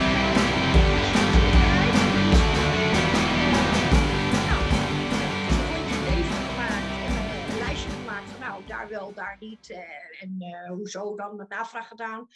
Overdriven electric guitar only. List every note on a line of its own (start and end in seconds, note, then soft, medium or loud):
0.00 0.14 C3 medium
0.00 0.15 E3 medium
0.00 0.15 G3 medium
0.00 0.16 E4 medium
0.00 0.16 G4 loud
0.15 0.34 C3 loud
0.15 0.34 E3 loud
0.15 0.35 G3 loud
0.15 0.36 E4 loud
0.15 0.37 G4 loud
0.35 0.54 C3 medium
0.35 0.54 E3 medium
0.35 0.55 G3 medium
0.35 0.56 E4 medium
0.35 0.56 G4 medium
0.55 0.74 C3 medium
0.55 0.74 E3 medium
0.55 0.74 G3 medium
0.55 0.75 E4 loud
0.55 0.75 G4 medium
0.74 0.93 G2 loud
0.74 0.94 D3 loud
0.74 0.95 G3 loud
0.74 0.95 B3 loud
0.74 0.96 D4 loud
0.74 0.96 G4 loud
0.94 1.12 G2 medium
0.94 1.13 D3 medium
0.94 1.14 G3 medium
0.94 1.14 B3 medium
0.94 1.15 D4 medium
0.94 1.16 G4 medium
1.14 1.32 G2 medium
1.14 1.33 D3 medium
1.14 1.34 G3 loud
1.14 1.34 B3 medium
1.14 1.34 D4 loud
1.14 1.36 G4 medium
1.33 1.51 G2 loud
1.33 1.52 D3 loud
1.33 1.53 G3 loud
1.33 1.54 B3 loud
1.33 1.54 D4 loud
1.33 1.55 G4 loud
1.53 1.72 G2 medium
1.53 1.72 D3 medium
1.53 1.73 G3 medium
1.53 1.74 B3 loud
1.53 1.74 D4 medium
1.53 1.75 G4 loud
1.73 1.93 G2 loud
1.73 1.94 D3 medium
1.73 1.94 G3 loud
1.73 1.95 B3 loud
1.73 1.95 D4 loud
1.73 1.96 G4 loud
1.94 2.12 G2 medium
1.94 2.13 D3 medium
1.94 2.13 G3 medium
1.94 2.14 B3 medium
1.94 2.14 D4 medium
1.94 2.15 G4 loud
2.13 2.32 G2 medium
2.13 2.32 D3 medium
2.13 2.32 G3 medium
2.13 2.33 B3 medium
2.13 2.33 D4 loud
2.13 2.33 G4 loud
2.34 2.52 D3 loud
2.34 2.52 A3 loud
2.34 2.53 D4 loud
2.34 2.54 F#4 loud
2.53 2.72 D3 medium
2.53 2.72 A3 medium
2.53 2.73 D4 medium
2.53 2.73 F#4 loud
2.73 2.91 D3 medium
2.73 2.92 A3 loud
2.73 2.92 D4 medium
2.73 2.92 F#4 loud
2.92 3.11 E2 loud
2.92 3.12 B2 medium
2.92 3.13 E3 loud
2.92 3.14 G3 loud
2.92 3.14 B3 loud
2.92 3.15 G4 loud
3.12 3.31 E2 medium
3.12 3.31 B2 medium
3.12 3.32 E3 loud
3.12 3.33 G3 loud
3.12 3.34 B3 medium
3.12 3.34 G4 medium
3.32 3.50 E2 medium
3.32 3.51 B2 loud
3.32 3.52 E3 loud
3.32 3.52 G3 loud
3.32 3.53 B3 loud
3.32 3.53 G4 loud
3.51 3.69 E2 medium
3.51 3.70 B2 medium
3.51 3.71 E3 medium
3.51 3.71 G3 loud
3.51 3.72 B3 medium
3.51 3.73 G4 medium
3.71 3.90 E2 medium
3.71 3.90 B2 medium
3.71 3.90 E3 loud
3.71 3.91 G3 medium
3.71 3.91 B3 medium
3.71 3.91 G4 medium
3.91 4.09 G2 medium
3.91 4.11 D3 loud
3.91 4.11 G3 loud
3.91 4.12 B3 medium
3.91 4.12 D4 loud
3.91 4.13 G4 loud
4.11 4.29 G2 medium
4.11 4.30 D3 medium
4.11 4.31 G3 medium
4.11 4.31 B3 medium
4.11 4.32 D4 medium
4.11 4.33 G4 medium
4.31 4.49 G2 medium
4.31 4.50 D3 medium
4.31 4.50 G3 medium
4.31 4.51 B3 medium
4.31 4.51 D4 medium
4.31 4.52 G4 medium
4.50 4.68 G2 medium
4.50 4.68 D3 medium
4.50 4.69 G3 medium
4.50 4.70 B3 medium
4.50 4.70 D4 medium
4.50 4.71 G4 medium
4.69 4.88 G2 loud
4.69 4.88 D3 loud
4.69 4.89 G3 loud
4.69 4.90 B3 loud
4.69 4.90 D4 loud
4.69 4.91 G4 loud
4.89 5.07 G2 medium
4.89 5.08 D3 medium
4.89 5.08 G3 medium
4.89 5.09 B3 medium
4.89 5.09 D4 loud
4.89 5.10 G4 medium
5.08 5.27 G2 medium
5.08 5.28 D3 medium
5.08 5.28 G3 medium
5.08 5.29 B3 medium
5.08 5.29 D4 medium
5.08 5.30 G4 medium
5.28 5.48 G2 medium
5.28 5.45 D3 medium
5.28 5.47 G3 medium
5.28 5.48 B3 medium
5.28 5.47 D4 medium
5.28 5.49 G4 medium
5.46 5.67 D3 loud
5.46 5.67 F#3 medium
5.46 5.68 A3 loud
5.46 5.68 D4 loud
5.46 5.69 F#4 loud
5.68 5.86 D3 medium
5.68 5.87 F#3 medium
5.68 5.87 A3 medium
5.68 5.87 D4 medium
5.68 5.88 F#4 medium
5.88 6.06 D3 medium
5.88 6.07 F#3 medium
5.88 6.08 A3 medium
5.88 6.08 D4 medium
5.88 6.08 F#4 medium
6.07 6.26 C3 medium
6.07 6.27 E3 medium
6.07 6.27 G3 loud
6.07 6.28 E4 loud
6.07 6.28 G4 loud
6.27 6.46 C3 loud
6.27 6.47 E3 medium
6.27 6.47 G3 loud
6.27 6.48 E4 loud
6.27 6.49 G4 loud
6.48 6.66 C3 medium
6.48 6.67 E3 medium
6.48 6.68 G3 medium
6.48 6.69 E4 medium
6.48 6.69 G4 medium
6.67 6.87 C3 medium
6.67 6.87 E3 medium
6.67 6.88 G3 medium
6.67 6.89 E4 medium
6.67 6.89 G4 medium
6.88 7.06 C3 medium
6.88 7.07 E3 medium
6.88 7.06 G3 medium
6.88 7.08 E4 loud
6.88 7.08 G4 medium
7.06 7.26 G2 medium
7.06 7.27 D3 medium
7.06 7.27 G3 medium
7.06 7.27 B3 medium
7.06 7.28 D4 loud
7.06 7.29 G4 loud
7.27 7.45 G2 medium
7.27 7.46 D3 medium
7.27 7.46 G3 medium
7.27 7.47 B3 medium
7.27 7.47 D4 medium
7.27 7.48 G4 medium
7.46 7.66 G2 medium
7.46 7.66 D3 medium
7.46 7.66 G3 medium
7.46 7.67 B3 medium
7.46 7.67 D4 medium
7.46 7.68 G4 medium
7.67 7.85 G2 medium
7.67 7.86 D3 medium
7.67 7.87 G3 medium
7.67 7.87 B3 medium
7.67 7.87 D4 medium
7.67 7.89 G4 medium
7.86 8.06 G2 medium
7.86 8.06 D3 loud
7.86 8.07 G3 loud
7.86 8.07 B3 medium
7.86 8.08 D4 medium
7.86 8.09 G4 loud
8.07 8.24 G2 medium
8.07 8.25 D3 medium
8.07 8.26 G3 medium
8.07 8.27 B3 medium
8.07 8.27 D4 medium
8.07 8.28 G4 medium
8.25 8.45 G2 medium
8.25 8.46 D3 medium
8.25 8.46 G3 medium
8.25 8.47 B3 medium
8.25 8.48 D4 medium
8.25 8.48 G4 medium
8.46 8.66 G2 medium
8.46 8.66 D3 medium
8.46 8.66 G3 medium
8.46 8.66 B3 medium
8.46 8.67 D4 medium
8.46 8.67 G4 medium
8.67 8.86 D3 medium
8.67 8.86 A3 medium
8.67 8.87 D4 loud
8.67 8.87 F#4 loud
8.87 9.05 D3 medium
8.87 9.06 A3 medium
8.87 9.06 D4 medium
8.87 9.07 F#4 medium
9.06 9.25 D3 medium
9.06 9.26 A3 medium
9.06 9.26 D4 medium
9.06 9.26 F#4 medium
9.27 9.46 C3 medium
9.27 9.46 E3 medium
9.27 9.47 G3 loud
9.27 9.48 C4 medium
9.27 9.48 E4 medium
9.47 9.65 C3 medium
9.47 9.66 E3 medium
9.47 9.66 G3 medium
9.47 9.67 C4 medium
9.47 9.67 E4 loud
9.66 9.85 C3 medium
9.66 9.86 E3 medium
9.66 9.87 G3 medium
9.66 9.87 C4 medium
9.66 9.88 E4 medium
9.86 10.05 C3 medium
9.86 10.05 E3 medium
9.86 10.06 G3 medium
9.86 10.07 C4 medium
9.86 10.07 E4 medium
10.06 10.25 C3 medium
10.06 10.25 E3 medium
10.06 10.26 G3 medium
10.06 10.26 C4 medium
10.06 10.26 E4 medium